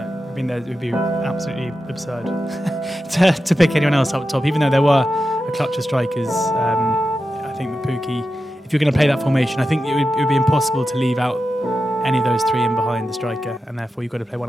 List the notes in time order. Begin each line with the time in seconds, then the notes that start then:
Already playing: E2 E3 G3 B3 E4 B4
0.92 E2 E3 G3 B3 E4 B4
2.24 G3 B3 E4 B4
2.69 E5
3.13 D5
3.57 E2 E3 G3 B3 E4 B4
4.06 G4
4.50 A4
5.40 B4
5.84 B4
6.26 F#1 F#2 E3 C#4 E4 A4
7.19 G4
7.62 F#4
8.93 A1 A2 A3 C4 E4 A4
9.40 G4
9.84 A4
10.75 B4
11.21 B4
11.61 B1 B2 F#3 B3 D#4 B4
11.65 A4
13.00 F#4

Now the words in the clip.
I mean, it would be absolutely absurd to, to pick anyone else up top, even though there were a clutch of strikers. Um, I think the Pukki, if you're going to play that formation, I think it would, it would be impossible to leave out any of those three in behind the striker, and therefore you've got to play one